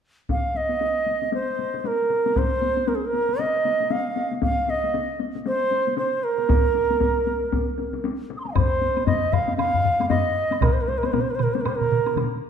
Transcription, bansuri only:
0.31 F5
0.57 D#5
1.34 C5
1.80 C5
1.87 A#4
2.38 C5
2.88 A#4
2.95 G#4
3.05 A#4
3.40 D#5
3.91 F5
4.43 F5
4.70 D#5
5.47 C5
5.98 C5
6.24 A#4
8.37 C6 D#6
8.44 G#5 A#5
8.50 F5
8.54 C5 D#5
9.06 D#5
9.33 F5
9.57 F5
10.09 D#5
10.62 A#4
10.73 C5
10.81 A#4
10.88 C5
10.98 A#4
11.06 C5
11.13 A#4
11.21 C5
11.31 A#4
11.35 C5
11.43 A#4
11.54 C5
11.61 A#4
11.68 C5
11.76 A#4

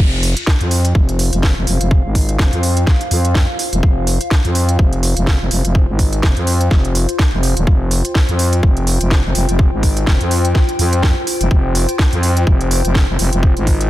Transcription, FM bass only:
0.00 F1
0.61 F2
0.95 F1
1.33 F1
1.57 F1
1.67 F1
1.81 F1
2.05 G#1
2.39 F1
2.53 F2
3.11 F2
3.73 F1
3.83 F1
4.45 F2
4.79 F1
5.17 F1
5.41 F1
5.51 F1
5.65 F1
5.89 G#1
6.23 F1
6.37 F2
6.71 F1
7.33 F1
7.57 D#1
7.67 F1
8.29 F2
8.63 F1
9.01 F1
9.25 F1
9.35 F1
9.49 F1
9.73 G#1
10.07 F1
10.21 F2
10.79 F2
11.41 F1
11.51 F1
12.13 F2
12.47 F1
12.85 F1
13.09 F1
13.19 F1
13.33 F1
13.57 G#1

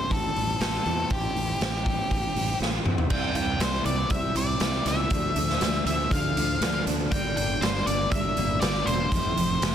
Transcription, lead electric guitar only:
Already playing: C5
0.11 A4
0.62 A4
1.12 G4
3.11 G5
3.36 G5
3.61 C5
3.86 D5
4.12 E5
4.37 D5
4.88 E5
5.87 E5
6.13 F5
7.12 G5
7.37 G5
7.61 C5
7.86 D5
8.12 E5
8.61 D5
8.86 C5

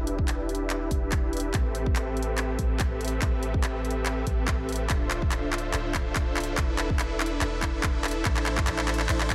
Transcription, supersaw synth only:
Already playing: D4 E4 G4 B4 E5
0.91 D4 B4
1.54 C4 G4
2.59 C4 G4 A4 E5
3.22 C4 G4 A4 E5
4.27 C4 G4 A4 B4 E5
4.90 D4 F4 A4 C5 E5
5.74 D4 F4 A4 C5 E5
6.58 D4 A4
7.42 D4 E4 A4 B4 E5
8.25 D4 E4 A4 C5
8.67 D4 E4 A4 C5 E5
9.09 D4 E4 A4 C5 E5

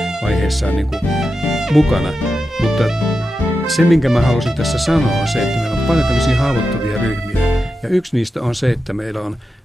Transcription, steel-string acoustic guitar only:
0.25 F3 C4 E4 A4
0.64 F3 C4 E4 A4
1.03 D3 F3 A#3 D4 G4
1.43 D3 F3 A#3 D4 G4
1.82 D3 F3 A#3 D4 G4
2.21 D3 F3 A#3 D4 G4
2.61 E3 G3 C4 E4 A4
3.01 E3 G3 C4 E4 A4
3.40 E3 G3 C4 E4 A4
3.80 E3 G3 C4 E4 A4
4.20 D3 G3 C4 D4 G4
4.58 D3 G3 C4 D4 G4
4.97 D3 G3 C4 D4 G4
5.37 D3 G3 C4 D4 G4
5.76 C3 G3 A#3 E4 G4
6.15 C3 G3 A#3 E4 G4
6.55 C3 G3 A#3 E4 G4
6.95 C3 G3 A#3 E4 G4
7.35 F3 C4 E4 A4

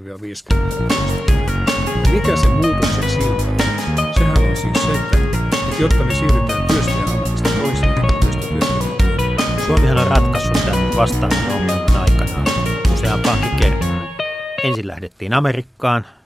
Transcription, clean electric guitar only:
0.51 A#4
0.90 C#5
1.10 A#4
1.28 G#4
1.48 A#4
1.68 C#5
1.87 G#4
2.07 A#4
2.25 C#5
2.64 D#5
3.03 B4
3.60 A#4
3.79 G#4
3.98 D#5
4.17 C#5
4.37 A#4
4.75 C#5
4.95 A#4
5.14 G#4
5.33 A#4
5.53 C#5
5.72 G#4
5.91 A#4
6.10 C#5
6.49 D#5
6.88 C#5
7.45 A#4
7.64 G#4
7.83 D#5
8.04 C#5
8.22 A#4
8.62 C#5
8.81 B4
9.00 A#4
9.19 B4
9.38 D#5
9.58 G#4
9.77 A#4
9.97 C#5
10.35 D#5
10.73 B4
11.31 A#4
11.50 G#4
11.69 D#5
11.88 C#5
12.07 A#4
12.46 C#5
12.66 A#4
12.85 G#4
13.04 A#4
13.24 C#5
13.43 G#4
13.62 A#4
13.81 C#5
14.20 D#5
14.58 C#5

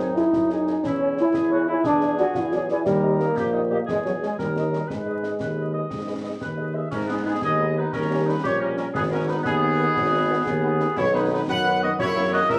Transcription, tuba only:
Already playing: F#2
0.33 F#2
0.84 E2
1.34 E2
1.84 E2
2.35 E2
2.86 D#2
3.37 A#1
3.87 E2
4.39 D#2
4.89 G#2
5.41 D#2
5.91 G#2
6.42 D#2
6.92 G#2
7.43 D#2
7.94 D#2
8.44 A#1
8.94 G#1
9.45 D#2
9.96 G#1
10.47 D#2
10.98 B1
11.49 F#2
11.99 F#2
12.50 C#2

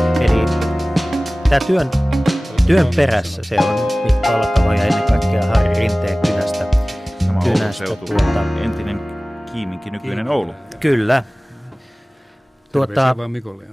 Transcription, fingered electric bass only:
Already playing: E2
0.28 D#2
1.80 muted fingered electric bass stroke
1.94 C#2
2.59 F2
4.44 muted fingered electric bass stroke
4.57 F2
5.09 D#2
5.23 F#2
5.55 F2
7.06 muted fingered electric bass stroke
7.21 F#2
8.19 D#2

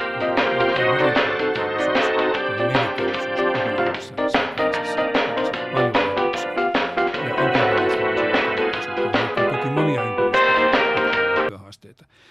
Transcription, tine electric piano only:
0.21 C4 F4 G4 D#5
0.60 C4 F4 G4 F5
0.76 D3
0.99 C4 D#4 F#4 D5
1.40 C4 D#4 F#4 A4
1.79 C4 D#4 F#4 D5
2.20 C4 D#4 F#4 C5
2.36 G2
2.59 C4 F4 G4 D5
2.99 C4 F4 G4 A#4
3.38 C4 F4 G4 D5
3.78 C4 F4 G4 F5
3.94 C3
4.18 C4 D#4 A#4 D5
4.58 C4 D#4 A#4 D#5
4.98 C4 D#4 A#4 D#5
5.37 C4 D#4 A#4 C5
5.53 B2
5.76 B3 F4 G4 D5
6.16 B3 F4 G4 B4
6.56 B3 F4 G4 F5
6.96 B3 F4 G4 F5
7.14 D3
7.37 B3 E4 F#4 C5
7.77 B3 E4 F#4 C5
8.17 B3 E4 F#4 D5
8.57 B3 E4 F#4 A4
8.73 G2
8.97 G#3 F4 G4 B4
9.36 G#3 F4 G4 D5
9.77 G#3 F4 G4 B4
10.17 G#3 F4 G4 B4
10.34 C3
10.57 A#3 D#4 G4 C5
10.97 A#3 D#4 G4 C5
11.36 A#3 D#4 G4 C5

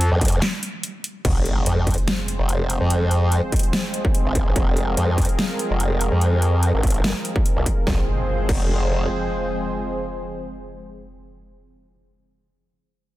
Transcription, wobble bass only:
0.12 F2
1.25 F1
1.66 F2
2.39 F1
2.81 F2
4.25 G1
4.46 G#1
4.56 F1
4.97 F2
5.70 F1
6.12 F2
6.74 G#1
7.56 C2
7.87 F1
8.49 F1

